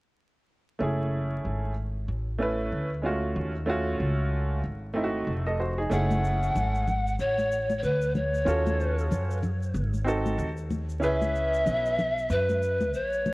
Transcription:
0.79 upright bass F#1, upright piano A3 C#4 E4 G#4
1.45 upright bass G#1
2.08 upright bass A1
2.39 upright piano A3 C#4 E4 B4
2.72 upright bass D2
3.02 upright piano G#3 C#4 F4
3.06 upright piano A3 F#4
3.36 upright bass D#2
3.66 upright piano A3 C#4 F4 F#4
4.00 upright bass C#2
4.64 upright bass G#1
4.94 upright piano A3 C4 D#4 E4
5.04 upright piano F#4
5.27 upright bass F1
5.47 upright piano A4 D#5
5.60 upright piano F#4 C5
5.78 upright piano D#4 G#4
5.90 upright bass F#1, upright piano A3 C#4 E4, pan flute F#5, shaker
5.94 upright piano G#4
6.11 high conga, shaker
6.24 shaker
6.43 shaker
6.55 upright bass G#1, low conga, shaker
6.75 shaker
6.88 low conga, shaker
7.07 shaker
7.19 upright bass A1, pan flute C#5, shaker
7.38 high conga, shaker
7.52 shaker
7.70 high conga, shaker
7.78 pan flute C#5
7.83 upright bass D2, pan flute B4, shaker
8.02 shaker
8.15 pan flute C#5, high conga, low conga, shaker
8.34 shaker
8.45 upright bass D#2, upright piano C#4 F4 F#4 A4, shaker
8.67 high conga, shaker
8.80 shaker
8.98 shaker
9.11 upright bass F#2, low conga, shaker
9.31 shaker
9.43 low conga, shaker
9.63 shaker
9.74 upright bass G#1, shaker
9.94 high conga, shaker
10.04 upright piano C4 D#4 F#4 A4, shaker
10.26 high conga, shaker
10.38 upright bass D#2, shaker
10.57 shaker
10.71 high conga, low conga, shaker
10.89 shaker
11.00 upright bass C#2, upright piano C#4 E4 G#4 B4, shaker
11.04 pan flute E5
11.22 high conga, shaker
11.35 shaker
11.54 shaker
11.66 upright bass B1, low conga, shaker
11.85 shaker
11.98 low conga, shaker
12.18 shaker
12.29 upright bass F#2, pan flute B4, shaker
12.49 high conga, shaker
12.62 shaker
12.80 high conga, shaker
12.93 upright bass A#1, pan flute C#5, shaker
13.12 shaker
13.26 high conga, low conga, shaker

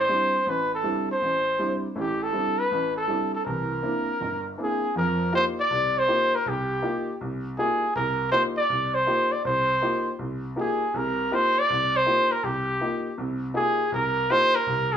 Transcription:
0.00 trumpet C5
0.09 upright piano G3 C4 D4 E4
0.46 upright piano A1, trumpet B4
0.74 trumpet A4
0.83 upright piano G3 C4 D4 E4
1.11 trumpet C5
1.21 upright piano A1
1.58 upright piano G3 C4 D4 E4
1.96 upright piano A1 A2, trumpet G4
2.23 trumpet A4
2.33 upright piano G3 C4 D4 E4
2.59 trumpet B4
2.71 upright piano A1
2.96 trumpet A4
3.08 upright piano G3 C4 D4 E4
3.34 trumpet A4
3.45 upright piano C2 E3, trumpet A#4
3.83 upright piano A#3 C4 D4 E4
4.21 upright piano G1
4.58 upright piano A#3 C4 D4 E4, trumpet G#4
4.96 upright piano F2 F3, trumpet A#4
5.32 upright piano A#3 D#4 F4 G4, trumpet C5
5.60 trumpet D5
5.71 upright piano C2 C3
5.99 trumpet C5
6.08 upright piano A#3 D#4 F4 G4
6.35 trumpet A#4
6.46 upright piano C2, trumpet G4
6.82 upright piano A#3 D#4 F4 G4
7.21 upright piano C2
7.58 upright piano A#3 D#4 F4 G4, trumpet G#4
7.95 upright piano C2, trumpet A#4
8.31 upright piano A#3 D#4 F4 G4, trumpet C5
8.57 trumpet D5
8.70 upright piano C2
8.94 trumpet C5
9.07 upright piano A#3 D#4 F4 G4
9.32 trumpet D5
9.45 upright piano C2, trumpet C5
9.82 upright piano A#3 D#4 F4 G4
10.19 upright piano C2
10.56 upright piano A#3 D#4 F4 G4, trumpet G#4
10.94 upright piano C2 C3, trumpet A#4
11.31 upright piano A#3 D#4 F4 G4, trumpet C5
11.59 trumpet D5
11.70 upright piano C2
11.96 trumpet C5
12.06 upright piano A#3 D#4 F4 G4
12.32 trumpet A#4
12.43 upright piano C2, trumpet G4
12.81 upright piano A#3 D#4 F4 G4
13.18 upright piano C2 C3
13.54 upright piano A#3 D#4 F4 G4, trumpet G#4
13.92 upright piano C2, trumpet A#4
14.30 upright piano A#3 D#4 F4 G4, trumpet C5
14.55 trumpet A#4
14.66 upright piano C2 C3
14.93 trumpet G#4

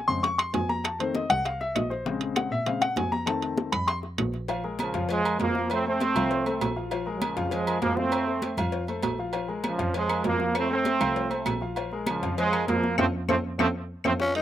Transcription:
0.07 double bass F2, grand piano C#3 G#3 C4 C6, high conga
0.23 grand piano C#6, high bongo, high conga, high timbale
0.38 grand piano C6, high bongo, high conga, high timbale, claves
0.53 double bass F2, grand piano G#5, high bongo, low bongo, high conga, high timbale, low timbale
0.69 grand piano A#5, high bongo, high conga
0.84 grand piano A5, high bongo, high conga, high timbale, claves
0.99 grand piano D#3 A3 C4 C5, high bongo, high conga, high timbale
1.15 grand piano D#5, high bongo, high conga, low timbale
1.30 double bass C2, grand piano F#5, low conga, high timbale, claves
1.45 grand piano F5, high bongo, high timbale
1.60 grand piano E5, high bongo, high conga
1.75 double bass A#1, grand piano D#5, high bongo, low bongo, high conga, high timbale, low timbale, claves
1.90 grand piano C5, high bongo, high conga
2.06 grand piano C#3 G#3 C4, high bongo, high conga
2.21 high bongo, high conga, high timbale
2.36 grand piano F#5, high bongo, high conga, high timbale, low timbale, claves
2.51 double bass A#2, grand piano E5, high conga
2.66 grand piano C#3 G#3 C4 F5, high bongo, high conga, high timbale
2.81 grand piano F#5, high bongo, high conga, high timbale, claves
2.96 double bass F2, grand piano G#5, high bongo, low bongo, high conga, high timbale, low timbale
3.12 grand piano A#5, high bongo, high conga
3.26 grand piano D#3 A3 C4 A5, high bongo, high timbale, claves
3.42 high bongo, high conga, high timbale
3.58 high bongo, high conga, low timbale
3.72 double bass F2, grand piano B5, low conga, high timbale, claves
3.88 grand piano C6, high bongo, high conga, high timbale
4.03 high bongo, high conga
4.18 double bass A#1, high bongo, low bongo, high conga, high timbale, low timbale, claves
4.34 high bongo, high conga
4.48 grand piano F3 F4 F5, cowbell, high conga, low agogo
4.64 grand piano G#3 G#4 A#4, high conga
4.79 trombone section C#3 F3, cowbell, high conga, low timbale, low agogo
4.94 double bass F2, grand piano F3 F4 F5, cowbell, high conga
5.09 trombone section F3 G#3, cowbell, high conga, low agogo
5.25 grand piano G#3 G#4 A#4, high conga, low agogo
5.39 double bass F2, trombone section F3 A#3, cowbell, high conga, low timbale
5.55 grand piano F3 F4 F5, high conga
5.70 trombone section A3 C4, cowbell, high conga, low agogo
5.86 grand piano A3 A4 C5, trombone section A3 C4, high conga
6.00 grand piano A3 A4 C5, cowbell, high conga, low timbale, low agogo
6.15 double bass C2, grand piano F3 F4 F5, cowbell, low conga, low agogo
6.31 cowbell, high conga
6.46 grand piano A3 A4 C5, high conga, low agogo
6.60 double bass A#1, cowbell, high conga, low timbale, low agogo
6.76 grand piano F3 F4 F5, high conga
6.91 grand piano F3 F4 F5, cowbell, high conga, low agogo
7.06 grand piano G#3 G#4 A#4, high conga
7.16 trombone section F#3
7.22 trombone section C#3 F3, cowbell, high conga, low timbale, low agogo
7.36 double bass F2, grand piano F3 F4 F5, cowbell, high conga
7.51 trombone section F3 G#3, cowbell, high conga, low agogo
7.67 grand piano G#3 G#4 A#4, high conga, low agogo
7.81 double bass F2, trombone section F3 A#3, cowbell, high conga, low timbale
7.96 grand piano F3 F4 F5, trombone section A3 C4, high conga
8.12 cowbell, high conga, low agogo
8.27 grand piano A3 A4 C5, high conga
8.42 grand piano A3 A4 C5, cowbell, high conga, low timbale, low agogo
8.57 double bass F2, grand piano F3 F4 F5, cowbell, low conga, low agogo
8.72 cowbell, high conga
8.87 grand piano A3 A4 C5, high conga, low agogo
9.03 double bass A#1, cowbell, high conga, low timbale, low agogo
9.18 grand piano F3 F4 F5, high conga
9.33 grand piano F3 F4 F5, cowbell, high conga, low agogo
9.48 grand piano G#3 G#4 A#4, high conga
9.64 trombone section C#3 F3, cowbell, high conga, low timbale, low agogo, claves
9.78 double bass F2, grand piano F3 F4 F5, cowbell, high conga
9.94 trombone section F3 G#3, cowbell, high conga, low agogo
10.09 grand piano G#3 G#4 A#4, high conga, low agogo, claves
10.24 double bass F2, trombone section F3 A#3, cowbell, high conga, low timbale
10.39 grand piano F3 F4 F5, high conga
10.55 trombone section A3 C4, cowbell, high conga, low agogo, claves
10.69 grand piano A3 A4 C5, trombone section A3 C4, high conga
10.85 grand piano A3 A4 C5, cowbell, high conga, low timbale, low agogo
11.00 double bass C2, grand piano F3 F4 F5, cowbell, low conga, low agogo, claves
11.16 cowbell, high conga
11.30 grand piano A3 A4 C5, high conga, low agogo
11.46 double bass A#1, cowbell, high conga, low timbale, low agogo, claves
11.61 grand piano F3 F4 F5, high conga
11.76 grand piano F3 F4 F5, cowbell, high conga, low agogo
11.91 grand piano G#3 G#4 A#4, high conga
12.06 trombone section C#3 F3, cowbell, high conga, low timbale, low agogo, claves
12.22 double bass F2, grand piano F3 F4 F5, cowbell, high conga
12.37 trombone section F3 G#3, cowbell, high conga, low agogo
12.52 grand piano G#3 G#4 A#4, high conga, low agogo, claves
12.67 double bass F2, trombone section F3 A#3, cowbell, high conga, low timbale
12.83 grand piano F3 F4 F5, high conga
12.98 double bass F2, trombone section F3 A3 C4, grand piano F4 A4 C5, cowbell, high conga, high timbale, claves
13.28 double bass F2, trombone section F3 A3 C4, grand piano F4 A4 C5, cowbell, high conga, high timbale, claves
13.58 double bass F2, trombone section F3 A3 C4, grand piano F4 A4 C5, cowbell, high conga, high timbale, claves
14.04 double bass F2, trombone section F3 A3 C4, grand piano F4 A4 C5, cowbell, high conga, high timbale, claves
14.20 grand piano F3 F4 F5, tenor saxophone C#4, high bongo
14.35 grand piano G#3 G#4 A#4, tenor saxophone D#4, high bongo, high conga, high timbale

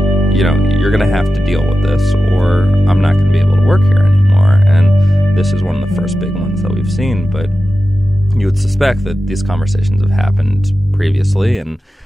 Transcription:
Already playing: synth drone G1 G2, kettle gongs G2 F4, ambient pad D5
5.90 synth drone G1 G2, kettle gongs F3

